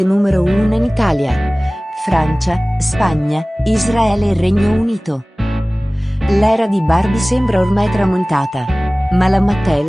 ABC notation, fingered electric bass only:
X:1
M:4/4
L:1/16
Q:"Swing 16ths" 1/4=73
K:D
V:1 name="Fingered electric bass" clef=bass
z D,, B,,,2 A,,, z C,,2 z2 B,,,2 A,,,2 A,,, z | z B,,, G,,,2 F,,,3 z3 A,,,2 G,,,2 C,, z | z D,, B,,,2 A,,,3 z3 C,,2 B,,,2 A,,, z |]